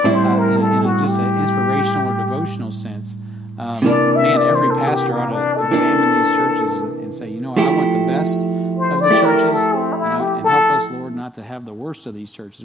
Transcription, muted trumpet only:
0.00 0.15 D5 medium
0.14 0.39 C5 medium
0.38 0.62 A#4 medium
0.60 0.86 A4 medium
0.85 1.09 F#4 medium
1.07 2.63 G4 medium
3.89 4.17 D5 medium
4.16 4.38 E5 medium
4.37 4.56 D5 medium
4.55 4.72 C5 medium
4.70 4.89 A4 medium
4.87 5.12 G4 medium
5.11 5.33 A#3 medium
5.32 5.58 D4 medium
5.56 6.96 A4 medium
8.79 9.02 C5 medium
9.01 9.26 D5 loud
9.25 9.54 A#4 medium
9.52 9.76 A4 medium
9.75 9.94 C4 medium
9.93 10.22 E4 medium
10.20 10.34 G4 medium
10.44 10.80 A4 medium

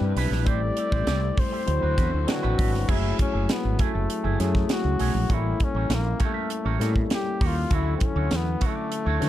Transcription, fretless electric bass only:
0.01 0.13 G2 medium
0.16 0.28 B1 medium
0.31 0.46 A#1 medium
0.46 0.70 A1 loud
0.93 1.04 A1 medium
1.07 1.30 C2 medium
1.68 1.79 D2 loud
1.83 1.95 D2 medium
1.98 2.10 E2 loud
2.14 2.25 D2 medium
2.44 2.55 A1 medium
2.59 2.75 G#1 medium
2.75 2.86 G1 loud
2.89 3.12 F#1 loud
3.35 3.46 F#1 medium
3.65 3.76 G#1 medium
3.95 4.06 F#1 medium
4.25 4.36 F#1 loud
4.40 4.63 F#2 loud
4.85 4.96 C#2 medium
5.00 5.12 B1 medium
5.15 5.26 A#1 medium
5.30 5.53 A1 loud
5.75 5.86 A1 medium
5.90 6.13 A#1 medium
6.65 6.77 A1 medium
6.80 7.03 A2 loud
7.41 7.64 D#2 medium
7.71 7.94 D2 loud
8.16 8.28 D2 loud
8.32 8.55 E2 loud
9.06 9.18 D2 loud
9.22 9.29 D3 loud

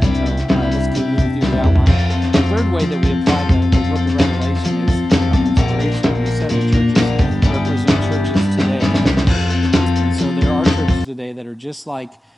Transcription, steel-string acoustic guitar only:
0.01 0.26 C3 medium
0.01 0.26 G3 medium
0.01 0.27 D4 medium
0.01 0.27 E4 medium
0.01 0.26 G4 medium
0.27 0.48 D4 medium
0.27 0.49 E4 medium
0.27 0.50 G4 medium
0.48 0.95 C3 medium
0.48 0.93 G3 loud
0.48 0.94 D4 medium
0.48 0.95 E4 medium
0.48 0.96 G4 medium
0.94 1.18 G3 medium
0.94 1.18 D4 medium
0.94 1.18 E4 medium
0.94 1.17 G4 medium
1.18 1.41 D4 soft
1.18 1.41 E4 medium
1.18 1.41 G4 medium
1.41 1.65 C3 medium
1.41 1.65 G3 medium
1.41 1.65 D4 medium
1.41 1.64 E4 medium
1.41 1.62 G4 loud
1.64 1.87 D4 soft
1.64 1.88 E4 medium
1.64 1.87 G4 medium
1.86 2.10 F3 medium
1.86 2.11 C4 medium
1.86 2.11 F4 medium
1.86 2.09 A4 loud
2.10 2.33 C4 soft
2.10 2.33 F4 medium
2.10 2.34 A4 medium
2.34 2.80 F3 medium
2.34 2.81 C4 medium
2.34 2.83 F4 loud
2.34 2.81 A4 medium
2.80 3.04 F3 medium
2.80 3.04 C4 medium
2.80 3.04 F4 medium
2.80 3.04 A4 medium
3.05 3.27 C4 medium
3.05 3.28 F4 medium
3.05 3.27 A4 medium
3.27 3.50 F3 medium
3.27 3.50 C4 loud
3.27 3.50 F4 loud
3.27 3.48 A4 loud
3.49 3.72 C4 medium
3.49 3.73 F4 medium
3.49 3.72 A4 medium
3.73 3.96 F3 medium
3.73 3.96 C4 medium
3.73 3.96 F4 medium
3.73 3.94 A4 medium
3.96 4.18 C4 medium
3.96 4.19 F4 medium
3.96 4.19 A4 medium
4.18 4.62 F3 medium
4.18 4.63 C4 medium
4.18 4.64 F4 medium
4.18 4.65 A4 medium
4.63 4.87 F3 medium
4.63 4.88 C4 medium
4.63 4.88 F4 medium
4.63 4.86 A4 medium
4.87 5.10 F4 medium
4.87 5.11 A4 medium
4.92 5.10 C4 medium
5.10 5.34 F3 medium
5.10 5.34 C4 medium
5.10 5.35 F4 loud
5.10 5.32 A4 loud
5.33 5.58 C4 medium
5.33 5.58 F4 medium
5.33 5.57 A4 medium
5.57 5.80 A#2 medium
5.57 5.80 D3 loud
5.57 5.81 F3 medium
5.57 5.81 A#3 medium
5.57 5.79 D4 medium
5.57 5.78 A#4 loud
5.79 6.03 F3 medium
5.79 6.04 A#3 medium
5.79 6.04 D4 medium
5.79 6.03 A#4 medium
6.04 6.50 A#2 medium
6.04 6.50 D3 medium
6.04 6.49 F3 loud
6.04 6.50 A#3 loud
6.04 6.52 D4 medium
6.04 6.51 A#4 loud
6.50 6.73 F3 medium
6.50 6.74 A#3 medium
6.50 6.73 D4 medium
6.50 6.72 A#4 medium
6.74 6.96 F3 medium
6.74 6.96 A#3 medium
6.74 6.97 D4 medium
6.74 6.96 A#4 medium
6.95 7.19 A#2 medium
6.95 7.19 D3 medium
6.95 7.20 F3 medium
6.95 7.20 A#3 medium
6.95 7.19 D4 medium
6.95 7.19 A#4 loud
7.19 7.43 G3 medium
7.19 7.43 B3 medium
7.19 7.43 D4 medium
7.19 7.42 G4 medium
7.43 7.66 G2 medium
7.43 7.66 E3 medium
7.43 7.66 G3 medium
7.43 7.67 B3 medium
7.43 7.66 D4 medium
7.43 7.65 G4 medium
7.66 7.87 G3 medium
7.66 7.88 B3 medium
7.66 7.88 D4 medium
7.66 7.89 G4 medium
7.88 8.34 G2 loud
7.88 8.35 E3 medium
7.88 8.33 G3 loud
7.88 8.34 B3 loud
7.88 8.35 D4 medium
7.88 8.36 G4 loud
8.34 8.57 G3 medium
8.34 8.58 B3 medium
8.34 8.57 D4 medium
8.34 8.56 G4 medium
8.57 8.80 G3 medium
8.57 8.80 B3 medium
8.57 8.80 D4 medium
8.57 8.81 G4 medium
8.80 9.03 G2 medium
8.80 9.04 E3 medium
8.80 9.04 G3 medium
8.80 9.04 B3 medium
8.80 9.04 D4 medium
8.80 9.03 G4 medium
9.04 9.27 G3 soft
9.04 9.28 B3 medium
9.04 9.28 D4 medium
9.04 9.27 G4 medium
9.28 9.50 F3 medium
9.28 9.51 C4 medium
9.28 9.50 F4 loud
9.28 9.48 A4 medium
9.50 9.74 F4 medium
9.50 9.73 A4 medium
9.54 9.73 C4 medium
9.73 10.16 F3 medium
9.73 10.17 C4 loud
9.73 10.19 F4 loud
9.73 10.19 A4 medium
10.16 10.41 F3 medium
10.16 10.42 C4 medium
10.16 10.42 F4 medium
10.16 10.41 A4 medium
10.42 10.65 F4 soft
10.42 10.65 A4 medium
10.46 10.63 C4 medium
10.63 10.87 F3 medium
10.63 10.88 C4 medium
10.63 10.88 F4 medium
10.63 10.86 A4 loud
10.87 11.05 C4 soft
10.87 11.05 F4 medium
10.87 11.05 A4 medium

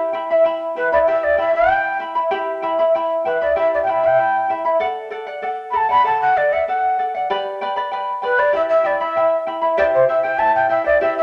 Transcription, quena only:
0.77 0.91 B4 medium
0.93 0.99 D5 medium
1.09 1.25 E5 medium
1.24 1.39 D5 medium
1.40 1.54 E5 medium
1.55 1.98 G5 medium
3.26 3.40 B4 medium
3.42 3.56 D5 medium
3.58 3.72 E5 medium
3.74 3.79 D5 medium
3.83 3.91 G5 medium
3.90 4.08 E5 medium
4.06 4.52 G5 medium
5.71 5.78 B5 medium
5.76 5.90 A5 medium
5.91 6.05 B5 medium
6.06 6.20 A5 medium
6.21 6.39 F#5 medium
6.37 6.54 D5 medium
6.53 6.67 E5 medium
6.68 7.11 F#5 medium
8.25 8.40 B4 medium
8.39 8.54 D5 medium
8.56 8.62 E5 medium
8.69 8.88 E5 medium
8.86 9.00 D5 medium
9.01 9.44 E5 medium
9.77 9.83 D5 medium
9.94 10.07 C5 medium
10.08 10.22 E5 medium
10.23 10.40 G5 medium
10.39 10.54 A5 medium
10.55 10.69 G5 medium
10.70 10.85 E5 medium
10.85 11.00 D5 medium
11.02 11.16 E5 medium
11.18 11.22 E5 medium

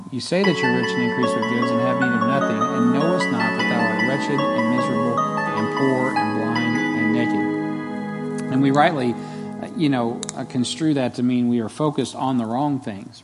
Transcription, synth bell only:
0.44 0.59 B5 loud
0.44 0.60 B6 medium
0.63 0.79 A5 medium
0.63 0.79 A6 medium
0.83 1.20 B5 medium
0.83 1.21 B6 medium
1.23 1.39 C#5 medium
1.23 1.38 C#6 medium
1.42 1.58 B5 medium
1.42 1.58 B6 medium
1.62 2.00 C#5 medium
1.62 1.99 C#6 medium
2.02 2.18 F#5 medium
2.02 2.17 F#6 medium
2.21 2.37 C#5 medium
2.21 2.37 C#6 medium
2.41 2.57 D#5 medium
2.41 2.57 D#6 medium
2.61 2.98 D#5 medium
2.61 2.98 D#6 medium
3.00 3.16 C#5 medium
3.00 3.16 C#6 medium
3.20 3.36 B5 medium
3.20 3.36 B6 medium
3.40 3.55 A5 medium
3.40 3.56 A6 medium
3.59 3.75 B5 loud
3.59 3.75 B6 medium
3.79 3.95 A5 medium
3.79 3.95 A6 medium
3.99 4.36 B5 medium
3.99 4.36 B6 medium
4.38 4.54 C#5 medium
4.38 4.54 C#6 medium
4.58 4.74 B5 medium
4.58 4.74 B6 medium
4.78 5.15 C#5 medium
4.78 5.15 C#6 medium
5.17 5.33 D#5 medium
5.17 5.33 D#6 medium
5.37 5.53 A5 medium
5.37 5.53 A6 medium
5.57 5.72 B5 medium
5.57 5.73 B6 medium
5.77 6.14 B5 medium
5.77 6.14 B6 medium
6.16 6.53 G#5 medium
6.16 6.54 G#6 medium
6.55 6.71 B5 loud
6.55 6.72 B6 medium
6.75 7.90 B6 medium

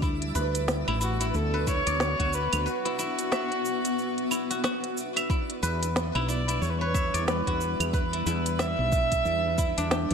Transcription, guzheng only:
0.00 2.03 D4 loud
0.00 0.87 E4 medium
0.00 1.72 G4 medium
0.35 1.53 B4 loud
0.88 1.00 E4 loud
1.01 1.20 E4 medium
1.21 1.67 E4 medium
1.54 2.65 B4 medium
1.67 2.85 E4 medium
1.87 3.71 D5 loud
2.19 4.50 F#4 medium
2.66 4.71 B4 medium
2.85 2.98 E4 medium
2.99 4.30 E4 medium
3.32 5.04 E5 medium
4.31 5.29 E4 medium
4.50 4.63 F#4 medium
4.64 7.07 F#4 loud
5.16 6.89 E5 loud
5.30 6.15 E4 medium
5.63 6.81 B4 loud
6.15 6.28 E4 loud
6.28 6.48 E4 medium
6.48 8.13 E4 medium
6.81 7.93 B4 medium
6.94 8.59 E5 medium
7.14 8.99 D5 loud
7.47 9.91 F#4 medium
7.94 9.98 B4 medium
8.13 8.26 E4 medium
8.27 9.58 E4 loud
8.59 10.13 E5 medium
9.58 10.13 E4 medium
9.78 10.13 D4 loud
9.91 10.13 G4 medium

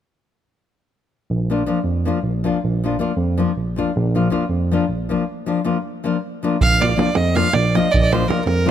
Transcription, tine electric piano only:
1.30 1.62 A#1 medium
1.84 2.08 F2 medium
2.23 2.47 A#1 medium
2.63 2.95 A#1 medium
3.16 3.40 F2 medium
3.56 3.80 A#1 medium
3.96 4.28 A#1 medium
4.50 4.74 F2 medium
4.89 5.13 A#1 medium
6.61 6.93 A#1 medium
7.15 7.39 F2 medium
7.54 7.78 A#1 medium
7.94 8.25 A#1 medium
8.46 8.69 F2 medium

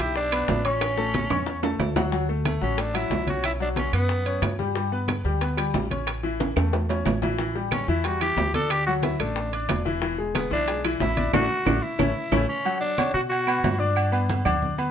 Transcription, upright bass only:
0.00 0.45 B1 medium
0.48 1.25 A1 medium
1.30 1.76 E2 medium
1.80 2.56 D2 loud
2.61 3.07 A1 medium
3.10 3.87 B1 medium
3.93 4.39 F#2 medium
4.42 5.19 G2 medium
5.24 5.71 D2 medium
5.74 6.51 A1 medium
6.56 7.02 E2 medium
7.05 7.82 A1 medium
7.88 8.34 E2 medium
8.37 9.14 D2 medium
9.20 9.66 A1 medium
9.69 10.46 E1 medium
10.51 10.97 B1 medium
11.00 11.31 A1 medium
11.33 11.45 A1 medium
11.66 11.78 A1 loud
11.99 12.11 A1 medium
12.32 12.44 A1 loud
13.14 13.60 B2 medium
13.63 14.40 G2 loud
14.45 14.90 D2 medium

